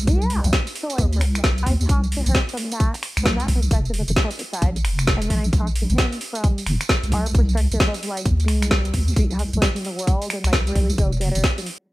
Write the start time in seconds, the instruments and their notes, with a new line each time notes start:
0.07 wobble bass C2, kick, closed hi-hat, tambourine
0.22 tambourine
0.30 open hi-hat
0.44 wobble bass C2, closed hi-hat, tambourine
0.53 kick, snare, tambourine
0.67 open hi-hat, tambourine
0.76 open hi-hat
0.90 closed hi-hat, tambourine
0.98 wobble bass D#2, kick, closed hi-hat, tambourine
1.13 closed hi-hat, tambourine
1.21 wobble bass C2, finger snap, open hi-hat
1.35 finger snap, closed hi-hat, tambourine
1.44 kick, snare, tambourine
1.58 closed hi-hat, tambourine
1.66 wobble bass D#2, kick, open hi-hat
1.81 tambourine
1.89 wobble bass C2, kick, closed hi-hat, tambourine
2.03 tambourine
2.12 open hi-hat
2.26 wobble bass C2, closed hi-hat, tambourine
2.35 kick, snare
2.49 open hi-hat, tambourine
2.57 open hi-hat
2.72 closed hi-hat, tambourine
2.80 kick, closed hi-hat, tambourine
2.94 open hi-hat, tambourine
3.03 finger snap, open hi-hat
3.17 wobble bass C2, finger snap, closed hi-hat, tambourine
3.26 kick, snare, tambourine
3.40 closed hi-hat, tambourine
3.48 wobble bass C2, kick, open hi-hat
3.62 tambourine
3.71 wobble bass F1, kick, closed hi-hat, tambourine
3.85 tambourine
3.94 open hi-hat
4.08 wobble bass F1, closed hi-hat, tambourine
4.16 kick, snare, tambourine
4.31 open hi-hat, tambourine
4.39 open hi-hat
4.53 closed hi-hat, tambourine
4.62 wobble bass A#1, kick, closed hi-hat, tambourine
4.76 closed hi-hat, tambourine
4.85 wobble bass F1, finger snap, open hi-hat
4.99 finger snap, closed hi-hat, tambourine
5.07 kick, snare, tambourine
5.22 closed hi-hat, tambourine
5.30 wobble bass A#1, kick, open hi-hat
5.44 tambourine
5.53 wobble bass A#1, kick, closed hi-hat, tambourine
5.67 tambourine
5.76 open hi-hat
5.90 wobble bass A#1, closed hi-hat, tambourine
5.98 kick, snare, tambourine
6.12 open hi-hat, tambourine
6.21 open hi-hat
6.35 closed hi-hat, tambourine
6.44 kick, closed hi-hat, tambourine
6.58 open hi-hat, tambourine
6.66 wobble bass F1, finger snap, open hi-hat
6.81 finger snap, closed hi-hat, tambourine
6.89 kick, snare, tambourine
7.03 wobble bass C2, closed hi-hat, tambourine
7.12 kick, open hi-hat
7.26 tambourine
7.35 wobble bass C2, kick, closed hi-hat, tambourine
7.49 tambourine
7.57 open hi-hat
7.72 wobble bass C2, closed hi-hat, tambourine
7.80 kick, snare, tambourine
7.94 open hi-hat, tambourine
8.03 open hi-hat
8.17 closed hi-hat, tambourine
8.25 wobble bass D#2, kick, closed hi-hat, tambourine
8.40 closed hi-hat, tambourine
8.48 wobble bass C2, finger snap, open hi-hat
8.62 finger snap, closed hi-hat, tambourine
8.71 kick, snare
8.85 closed hi-hat, tambourine
8.94 wobble bass D#2, kick, open hi-hat
9.08 tambourine
9.16 wobble bass C2, kick, closed hi-hat, tambourine
9.31 tambourine
9.39 open hi-hat
9.53 wobble bass C2, closed hi-hat, tambourine
9.62 kick, snare, tambourine
9.76 open hi-hat, tambourine
9.85 open hi-hat
9.99 closed hi-hat, tambourine
10.07 kick, closed hi-hat, tambourine
10.22 open hi-hat, tambourine
10.30 finger snap, open hi-hat
10.44 wobble bass C2, finger snap, closed hi-hat, tambourine
10.53 kick, snare, tambourine
10.67 closed hi-hat, tambourine
10.75 wobble bass C2, kick, open hi-hat
10.90 tambourine
10.98 wobble bass F1, kick, closed hi-hat, tambourine
11.12 tambourine
11.21 open hi-hat
11.35 wobble bass F1, closed hi-hat, tambourine
11.44 kick, snare
11.58 open hi-hat, tambourine
11.66 open hi-hat